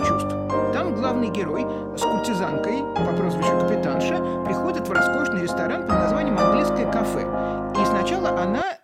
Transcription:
<<
  \new Staff \with { instrumentName = "Grand piano" } { \time 3/4 \key f \dorian \tempo 4 = 63 <d'' d'''>8 <c'' c'''>4. <bes' bes''>4 | <aes' aes''>8 <c'' c'''>4. <f'' f'''>4 | <ees'' ees'''>8 <d'' d'''>4. <c'' c'''>4 | }
  \new Staff \with { instrumentName = "Grand piano" } { \time 3/4 \key f \dorian <g,, g,>8 <g bes ees'>8 <g bes ees'>8 <g bes ees'>8 <g bes ees'>8 <g bes ees'>8 | <f,, f,>8 <aes c' f'>8 <aes c' f'>8 <aes c' f'>8 <aes c' f'>8 <aes c' f'>8 | <aes,, aes,>8 <aes c' f'>8 <aes c' f'>8 <aes c' f'>8 <aes c' f'>8 <aes c' f'>8 | }
>>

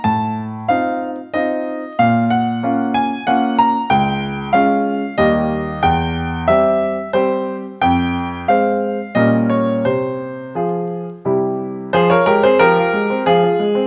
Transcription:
\new Staff \with { instrumentName = "Grand piano" } { \time 3/4 \key bes \minor \tempo 4 = 92 << { a''4 f''4 ees''4 | f''8 ges''4 aes''8 ges''8 bes''8 | \key f \minor g''4 f''4 ees''4 | g''4 e''4 c''4 |
g''4 f''4 ees''8 des''8 | c''2 r4 | <aes' c''>16 <bes' des''>16 <g' bes'>16 <aes' c''>16 <g' bes'>4 <f' aes'>4 | } \\ { a,4 <c' ees' f'>4 <c' ees' f'>4 | bes,4 <bes des' f'>4 <bes des' f'>4 | des,4 <aes des' f'>4 <ees, g bes g'>4 | e,4 <g c' g'>4 <g c' g'>4 |
f,4 <aes c' c''>4 <bes, g des' bes'>4 | c4 <f f' aes'>4 <c g e' g'>4 | f16 f'16 aes16 c'16 f16 f'16 aes16 c'16 f16 f'16 aes16 c'16 | } >> }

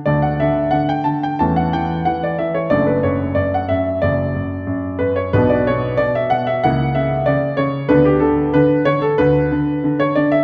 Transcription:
<<
  \new Staff \with { instrumentName = "Grand piano" } { \time 4/4 \key d \major \tempo 4 = 92 << { d''16 fis''16 e''8 fis''16 g''16 a''16 g''16 a''16 fis''16 g''8 fis''16 d''16 e''16 cis''16 | d''16 b'16 cis''8 d''16 fis''16 e''8 d''4. b'16 cis''16 | b'16 d''16 cis''8 d''16 e''16 fis''16 e''16 fis''8 e''8 d''8 cis''8 | b'16 g'16 a'8 b'8 cis''16 a'16 b'4~ b'16 cis''16 d''16 e''16 | } \\ { <a d'>2 <a cis'>2 | <a d'>1 | <b d'>2 <ais e'>2 | <b d'>1 | } >> }
  \new Staff \with { instrumentName = "Grand piano" } { \clef bass \time 4/4 \key d \major <d, d>8 d8 d8 d8 <e, e>8 e8 e8 e8 | <fis,, fis,>8 fis,8 fis,8 fis,8 <fis,, fis,>8 fis,8 fis,8 fis,8 | <b,, b,>8 b,8 b,8 b,8 <cis, cis>8 cis8 cis8 cis8 | <d, d>8 d8 d8 d8 <d, d>8 d8 d8 d8 | }
>>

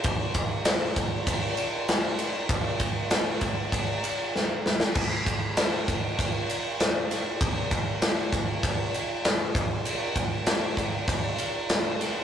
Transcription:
\new DrumStaff \with { instrumentName = "Drums" } \drummode { \time 4/4 \tempo 4 = 98 <bd cymr>8 <bd cymr>8 <cymr sn>8 <bd cymr>8 <bd cymr>8 cymr8 <cymr sn>8 cymr8 | <bd cymr>8 <bd cymr>8 <cymr sn>8 <bd cymr>8 <bd cymr>8 cymr8 sn8 sn16 sn16 | <cymc bd>8 <bd cymr>8 <cymr sn>8 <bd cymr>8 <bd cymr>8 cymr8 <cymr sn>8 <cymr sn>8 | <bd cymr>8 <bd cymr>8 <cymr sn>8 <bd cymr>8 <bd cymr>8 cymr8 <cymr sn>8 <bd cymr>8 |
cymr8 <bd cymr>8 <cymr sn>8 <bd cymr>8 <bd cymr>8 cymr8 <cymr sn>8 <cymr sn>8 | }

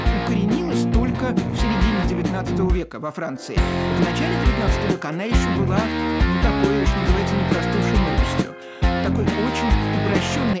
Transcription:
<<
  \new Staff \with { instrumentName = "Tonewheel organ" } { \time 4/4 \key f \minor \tempo 4 = 137 << { r1 | r1 | <b c' d' e' f' g' a' b' c'' d'' e''>8 r2. r8 | r1 |
r1 | r1 | } \\ { r1 | r1 | <c' f' aes' c''>4 <bes f' bes' f''>4 <c' f' aes' c''>2~ | <c' f' aes' c''>4 <bes ees' bes' ees''>4 r8 <aes des' aes' des''>4 <c' f' aes' c''>8~ |
<c' f' aes' c''>4 <bes f' bes' f''>4 <c' f' aes' c''>2~ | <c' f' aes' c''>4 <bes ees' bes' ees''>4 <aes ees' aes' ees''>4 <c' f' aes' c''>4 | } >> }
  \new Staff \with { instrumentName = "Steel-string acoustic guitar" } { \time 4/4 \key f \minor <bes, f bes des' f'>8 <bes des' f'>8 <f bes des' f'>8 <bes des' f'>8 <bes, f bes des' f'>8 <bes des' f'>8 <f bes des' f'>8 <bes f'>8 | <bes, f bes des' f'>8 <bes des' f'>8 <f bes des' f'>8 <bes des' f'>8 r2 | r1 | r1 |
r1 | r1 | }
  \new Staff \with { instrumentName = "Distorted electric guitar" } { \clef bass \time 4/4 \key f \minor <bes, f bes>8 <bes, f>8 <bes, f>8 <bes, f>8 <bes, f>8 <bes, f>8 <bes, f>8 <bes, f bes>8 | <bes, f bes>8 <bes, f>8 <bes, f>8 <bes, f>8 r2 | <f, c f>4 <bes, f bes>4 <c g c'>8 <f, c f>8 r4 | <f c' f'>8 <f, c>8 <ees bes ees'>4 <f c' f'>8 <des aes des'>4 <c g c'>8 |
<f, c f>4 <bes, f bes>4 <c g c'>8 <f, c f>8 r4 | <f c' f'>8 <f, c>8 <ees bes ees'>4 <aes, ees aes>4 <f, c f>4 | }
  \new Staff \with { instrumentName = "Overdriven electric guitar" } { \clef bass \time 4/4 \key f \minor <bes, f bes>8 <bes, f>8 <bes, f>8 <bes, f>8 <bes, f>8 <bes, f>8 <bes, f>8 <bes, f bes>8 | <bes, f bes>8 <bes, f>8 <bes, f>8 <bes, f>8 r2 | <f, c f>4 <bes, f bes>4 <c g c'>8 <f, c f>8 r4 | <f c' f'>8 <f, c>8 <ees bes ees'>4 <f c' f'>8 <des aes des'>4 <c g c'>8 |
<f, c f>4 <bes, f bes>4 <c g c'>8 <f, c f>8 r4 | <f c' f'>8 <f, c>8 <ees bes ees'>4 <aes, ees aes>4 <f, c f>4 | }
  \new Staff \with { instrumentName = "Picked electric bass" } { \clef bass \time 4/4 \key f \minor bes,,8 bes,,8 bes,,8 bes,8 f,,4 f,,8 des,8 | bes,,8 bes,,8 bes,,8 g,,8 r2 | f,,4 bes,,4 c,8 f,,8 r4 | f,8 f,,8 ees,4 f,8 des,4 c,8 |
f,,4 bes,,4 c,8 f,,8 r4 | f,8 f,,8 ees,4 aes,,4 f,,4 | }
  \new DrumStaff \with { instrumentName = "Drums" } \drummode { \time 4/4 <hh bd>8 <hh sn>8 <hh sn>8 hh8 <hh bd>16 sn16 hh8 <hh sn>16 sn16 <hh bd>8 | <hh bd>8 <hh bd>8 <hh sn>8 hh8 <cymc bd>4 r4 | <cymc bd>16 hh16 hh8 <hh sn>16 sn16 hh16 hh16 <hh bd>16 <hh sn>16 <hh bd>8 <hh sn>8 hh8 | <hh bd>8 hh16 hh16 <hh sn>16 <hh sn>16 hh16 hh16 <hh bd>16 hh16 <hh bd>8 <hh sn>8 <hh bd>16 hh16 |
<hh bd>16 hh16 hh8 <hh sn>16 sn16 hh16 hh16 <hh bd>16 hh16 <hh bd>8 <hh sn>8 hh8 | <hh bd>8 hh16 hh16 <hh sn>16 hh16 hh16 hh16 <hh bd>16 <hh sn>16 hh8 <hh sn>8 hh16 hh16 | }
>>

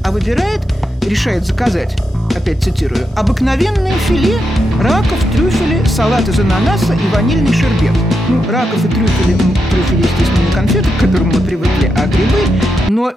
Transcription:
<<
  \new Staff \with { instrumentName = "Ambient pad" } { \time 4/4 \key b \minor \tempo 4 = 186 << { r1 | r1 | r1 | r1 |
r1 | r1 | r1 | d''1~ |
d''1 | cis''1 | } \\ { r1 | r1 | r1 | r1 |
r1 | r1 | r1 | <d b fis'>1~ |
<d b fis'>1~ | <d b fis'>1 | } >> }
  \new Staff \with { instrumentName = "Distorted electric guitar" } { \clef bass \time 4/4 \key b \minor r1 | r1 | r1 | <d, a, d>8 <d, a,>8 <d, a,>8 <d, a, d>8 <d, a,>8 <d, a,>8 <d, a,>8 <d, a, d>8 |
<d, a,>8 <d, a,>8 <d, a, d>8 <d, a,>8 <d, a,>8 <d, a, d>8 <d, a,>8 <d, a,>8 | <a, e a>8 <a, e>8 <a, e>8 <a, e a>8 <a, e>8 <a, e>8 <a, e>8 <a, e a>8 | <a, e>8 <a, e>8 <a, e a>8 <a, e>8 <a, e>8 <a, e a>8 <a, e>8 <a, e>8 | <b,, fis, b,>8 <b,, fis,>8 <b,, fis,>8 <d, a, d>8 <c, g, c>8 <b,, fis,>8 <eis, c eis>8 <b,, fis, b,>8 |
<fis, cis fis>8 <b,, fis,>8 <b,, fis,>8 <d, a, d>8 <b,, fis,>8 <b,, fis,>8 <b,, fis,>8 r8 | <b,, fis, b,>8 <b,, fis,>8 <b,, fis,>8 <d, a, d>8 <c, g, c>8 <b,, fis,>8 <eis, c eis>8 <b,, fis, b,>8 | }
  \new Staff \with { instrumentName = "Distorted electric guitar" } { \clef bass \time 4/4 \key b \minor r1 | r1 | r1 | <d, a, d>8 <d, a,>8 <d, a,>8 <d, a, d>8 <d, a,>8 <d, a,>8 <d, a,>8 <d, a, d>8 |
<d, a,>8 <d, a,>8 <d, a, d>8 <d, a,>8 <d, a,>8 <d, a, d>8 <d, a,>8 <d, a,>8 | <a, e a>8 <a, e>8 <a, e>8 <a, e a>8 <a, e>8 <a, e>8 <a, e>8 <a, e a>8 | <a, e>8 <a, e>8 <a, e a>8 <a, e>8 <a, e>8 <a, e a>8 <a, e>8 <a, e>8 | <b,, fis, b,>8 <b,, fis,>8 <b,, fis,>8 <d, a, d>8 <c, g, c>8 <b,, fis,>8 <eis, c eis>8 <b,, fis, b,>8 |
<fis, cis fis>8 <b,, fis,>8 <b,, fis,>8 <d, a, d>8 <b,, fis,>8 <b,, fis,>8 <b,, fis,>8 r8 | <b,, fis, b,>8 <b,, fis,>8 <b,, fis,>8 <d, a, d>8 <c, g, c>8 <b,, fis,>8 <eis, c eis>8 <b,, fis, b,>8 | }
  \new Staff \with { instrumentName = "Overdriven electric guitar" } { \clef bass \time 4/4 \key b \minor r1 | r1 | r1 | <d, a, d>2.~ <d, a, d>8 <d, a, d>8 |
<d, a, d>2.~ <d, a, d>8 <d, a, d>8 | <a, e a>2.~ <a, e a>8 <a, e a>8 | <a, e a>2.~ <a, e a>8 <a, e a>8 | <b,, fis, b,>8 <b,, fis,>8 <b,, fis,>8 <d, a, d>8 <c, g, c>8 <b,, fis,>8 <eis, c eis>8 <b,, fis, b,>8 |
<fis, cis fis>8 <b,, fis,>8 <b,, fis,>8 <d, a, d>8 <b,, fis,>8 <b,, fis,>8 <b,, fis,>8 r8 | <b,, fis, b,>8 <b,, fis,>8 <b,, fis,>8 <d, a, d>8 <c, g, c>8 <b,, fis,>8 <eis, c eis>8 <b,, fis, b,>8 | }
  \new Staff \with { instrumentName = "Picked electric bass" } { \clef bass \time 4/4 \key b \minor b,,,4 b,,,8 b,,,8 b,,,8 b,,8 g,,8 a,,8 | b,,,8 b,,,8 b,,,8 b,,,8 b,,,8 a,,8 b,,,4 | b,,,4 b,,,8 b,,,8 b,,,8 b,,8 g,,8 fis,,8 | d,,8 d,,8 d,,8 d,,8 d,,8 b,,8 d,,4 |
d,,4 d,,8 d,,8 d,,8 d,8 d,,8 g,,8 | a,,8 a,,8 a,,8 a,,8 a,,8 g,,8 a,,4 | a,,4 a,,8 a,,8 r2 | b,,,8 b,,,8 b,,,8 d,,8 c,,8 b,,,8 eis,,8 b,,,8 |
fis,,8 b,,,8 b,,,8 d,,8 b,,,8 b,,,8 b,,,8 r8 | b,,,8 b,,,8 b,,,8 d,,8 c,,8 b,,,8 eis,,8 b,,,8 | }
  \new DrumStaff \with { instrumentName = "Drums" } \drummode { \time 4/4 <hho bd>8 <bd sn>8 <hho sn>4 <hho bd>4 <hho sn>8 bd8 | hho8 bd8 <hho sn>4 <hho bd>4 <hho sn>8 bd8 | <hho bd>8 bd8 <hho sn>4 <hho bd>4 <hho sn>8 bd8 | hho8 bd8 <hho sn>4 <hho bd>4 <hho sn>8 bd8 |
<hho bd>8 bd8 <hho sn>4 <hho bd>4 <hho sn>8 bd8 | <hho bd>8 <bd sn>8 <hho sn>4 <hho bd>4 <hho sn>8 bd8 | <hho bd>8 <bd sn>8 <hho sn>4 r4 sn8 tomfh8 | <cymc bd>8 <bd cymr>8 <cymr sn>16 sn16 <bd cymr>8 <bd cymr>8 <bd cymr>8 <cymr sn>8 <bd cymr>8 |
<bd cymr>8 <bd cymr>8 <cymr sn>16 sn16 <bd cymr>8 <bd cymr>8 <bd cymr>8 <cymr sn>8 cymr8 | <bd cymr>8 <bd cymr>8 <cymr sn>8 <bd cymr>8 <bd cymr>8 <bd cymr>8 <cymr sn>8 <bd cymr>8 | }
>>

